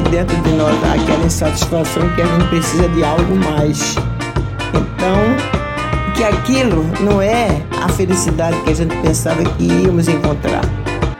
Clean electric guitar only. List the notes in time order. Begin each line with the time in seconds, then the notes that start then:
0.28 C4 F4 A4
0.44 muted clean electric guitar stroke
0.67 C4 F4 A4
1.07 C4 F4 A4
1.45 C4 F4 A4
1.84 C4 F4 A4
2.01 muted clean electric guitar stroke
2.23 C4 F4 A4
2.63 C4 F4 A4
3.02 D4 F4 A#4
3.41 D4 F4 A#4
3.56 muted clean electric guitar stroke
3.80 D4 F4 A#4
3.96 muted clean electric guitar stroke
4.20 D4 F4 A#4
4.59 D4 F4 B4
4.98 D4 F4 B4
5.14 muted clean electric guitar stroke
5.38 D4 F4 B4
5.77 D4 F4 B4
6.16 D#4 G4 C5
6.55 D#4 G4 C5
6.71 muted clean electric guitar stroke
6.94 D#4 G4 C5
7.09 muted clean electric guitar stroke
7.33 D#4 G4 C5
7.71 F4 A4 C5
8.11 F4 A4 C5
8.27 muted clean electric guitar stroke
8.51 F4 A4 C5
8.90 F4 A4 C5
9.29 D4 F4 A#4
9.69 D4 F4 A#4
9.85 muted clean electric guitar stroke
10.07 D4 F4 A#4
10.23 muted clean electric guitar stroke
10.46 D4 F4 A#4
10.86 D4 F4 B4